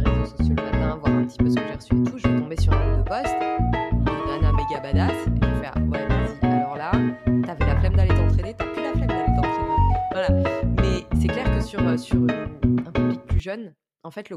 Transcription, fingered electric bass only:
X:1
M:4/4
L:1/16
Q:1/4=90
K:B
V:1 name="Fingered electric bass" clef=bass
B,,, z D,, z B,,, z B,, z B,, z2 B,, z B,, z ^E,,, | F,,,2 z3 A,,, z A,,, z2 F,,, z2 F,, z A,,, | B,,, z D,, z B,,, z B,, z2 B,, z B,, z D,,, E,,, ^E,,, | F,,,2 z3 A,,, z A,,, z2 F,,, z2 F,, z A,,, |
B,,, z D,, z B,,, z B,, z B,, z2 B,, z B,, z ^E,,, |]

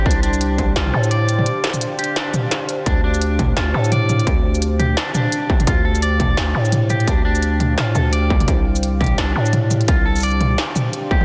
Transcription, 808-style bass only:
X:1
M:4/4
L:1/8
Q:"Swing 16ths" 1/4=171
K:Dm
V:1 name="808-style bass" clef=bass
C,,4 C,, A,,3 | z8 | D,,4 D,, A,,3 | D,,4 z4 |
D,,4 D,, A,,3 | D,,4 A,, D,,3 | C,,4 C,, A,,3 | C,,4 z4 |]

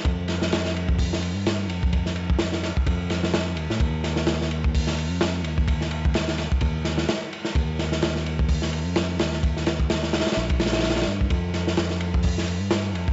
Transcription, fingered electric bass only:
X:1
M:4/4
L:1/16
Q:"Swing 16ths" 1/4=128
K:Eblyd
V:1 name="Fingered electric bass" clef=bass
F,,8- F,,3 G,,3 F,,2- | F,,6- F,, z F,,6 E,, A,, | E,,8- E,,3 F,,3 E,,2- | E,,6- E,, z E,,4 z4 |
E,,8- E,,3 F,,3 E,,2- | E,,6- E,, z B,,,6 G,,2 | F,,8- F,,3 G,,3 F,,2 |]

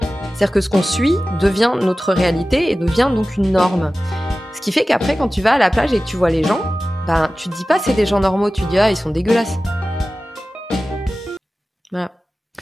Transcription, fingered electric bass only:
X:1
M:4/4
L:1/16
Q:1/4=84
K:Cm
V:1 name="Fingered electric bass" clef=bass
C,, B,,,2 C,, z F,, F,,2 z4 C,,2 z2 | C,, B,,,2 C,, z F,, F,,2 z4 C,,2 z2 | C,, B,,,2 C,, z F,, F,,2 z4 C,,2 z2 | C,, B,,,2 C,, z F,, F,,2 z4 C,,2 z2 |]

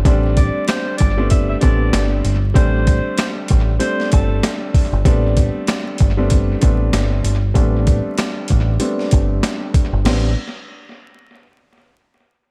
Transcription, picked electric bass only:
X:1
M:4/4
L:1/16
Q:"Swing 16ths" 1/4=96
K:Am
V:1 name="Picked electric bass" clef=bass
A,,,3 z3 G,,,4 A,,,2 G,,,2 G,,,2 | A,,,3 z3 A,,,2 z2 G,,,2 z3 G,,, | A,,,3 z3 G,,,4 A,,,2 G,,,2 G,,,2 | A,,,3 z3 A,,,2 z2 G,,,2 z3 G,,, |
A,,,2 z12 z2 |]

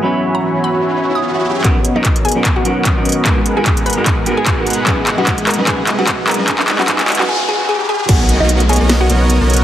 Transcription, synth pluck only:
X:1
M:4/4
L:1/16
Q:"Swing 16ths" 1/4=149
K:B
V:1 name="Synth pluck"
z3 a2 z b2 z3 d'4 z | [Ff]2 z [Dd]2 z [Gg]2 z [Ff]2 z4 z | z3 [Gg]2 z [Bb]2 z3 [Gg]4 z | [Gg]2 z [Ff]2 z [Aa]2 [Gg]2 z [Ff]2 z [Aa]2 |
[Gg]2 z [Ff] [Gg]2 z [Ff] [Gg]2 [Gg]2 [Gg]2 [Gg]2 | [Ff]2 z [Dd]2 z [Gg]2 z [Ff]2 z4 z |]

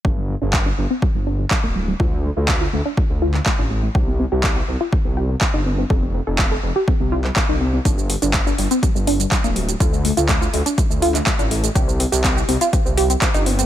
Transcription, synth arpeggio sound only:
X:1
M:4/4
L:1/16
Q:1/4=123
K:Dphr
V:1 name="Synth arpeggio sound"
D G, G, D G, D G, C G, G, D G, G, B, G, G, | F A, A, F A, F A, D A, A, F A, A, D A, A, | G C C G C G C F C C G C C E C C | A C C A C A C G C C F C C E C C |
D G, G, D G, D G, C G, G, D G, G, B, G, G, | F A, A, F A, F A, D A, A, F A, A, D A, A, | G C C G C G C F C C G C C E C C |]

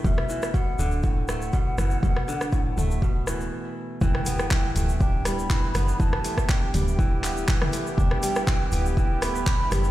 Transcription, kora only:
X:1
M:4/4
L:1/8
Q:"Swing 16ths" 1/4=121
K:Em
V:1 name="Kora" clef=bass
B,, E, B,, D, A,, A, B,, E, | B,, D, A,, A, B,, E, z2 | E, B, E, A, D G, E, B, | E, A, D G, E, B, E, A, |
D G, E, B, E, A, D G, |]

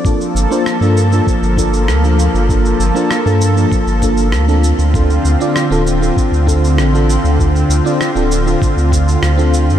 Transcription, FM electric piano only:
X:1
M:4/4
L:1/16
Q:1/4=98
K:Gm
V:1 name="FM electric piano"
[B,DFA]3 [B,DFc]2 [B,DFA]2 [B,DFA] z2 [B,DFA]2 z [B,DFA]3 | [B,DFA]3 [B,DFc]2 [B,DFA]2 [B,DFA] z2 [B,DFA]2 z [CDFA]3 | [CDFA]3 [CDFd]2 [CDFA]2 [CDFA] z2 [CDFA]2 z [CDFA]3 | [CDFA]3 [CDFd]2 [CDFA]2 [CDFA] z4 z [CDFA]3 |]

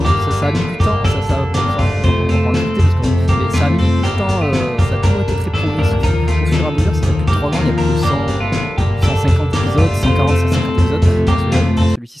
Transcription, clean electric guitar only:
X:1
M:4/4
L:1/16
Q:1/4=120
K:Gm
V:1 name="Clean electric guitar"
[B,G]3 [A,F]3 [B,G]2 [DA]4 [B,G]2 [A,F]2 | [Fc]2 [A,F]2 [CA]6 [B,G]2 [A,F]2 [CA]2 | [B,G]3 [A,F]3 [B,G]2 [DB]4 [DA]2 [DB]2 | [EB]2 [A,F]2 [EA]6 [B,G]2 [B,F]2 [DB]2 |
[B,G]3 [A,F]3 [B,G]2 [DA]4 [B,G]2 [A,F]2 | [Fc]2 [A,F]2 [CA]6 [B,G]2 [A,F]2 [CA]2 |]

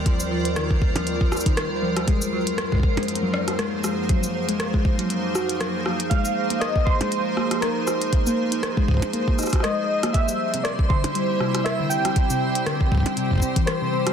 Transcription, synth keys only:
X:1
M:4/4
L:1/8
Q:"Swing 16ths" 1/4=119
K:Ablyd
V:1 name="Synth keys"
z8 | z8 | z8 | f2 e c3 B c- |
c6 e2 | =e2 d c3 e g- | g6 c2 |]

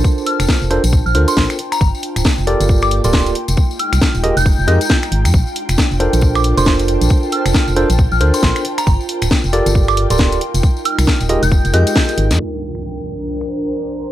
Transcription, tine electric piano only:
X:1
M:4/4
L:1/16
Q:"Swing 16ths" 1/4=136
K:Bb
V:1 name="Tine electric piano"
[DFABc]6 [DFABc] z3 [DFABc]4 z2 | z6 [FGABd]4- [FGABd] [FGABd]3 z2 | z6 [FG_ABe] z3 [FGABe] z4 z | z6 [DFABc]4- [DFABc] [DFABc]4- [DFABc]- |
[DFABc]6 [DFABc] z3 [DFABc]4 z2 | z6 [FGABd]4- [FGABd] [FGABd]3 z2 | z6 [FG_ABe] z3 [FGABe]6 | z16 |]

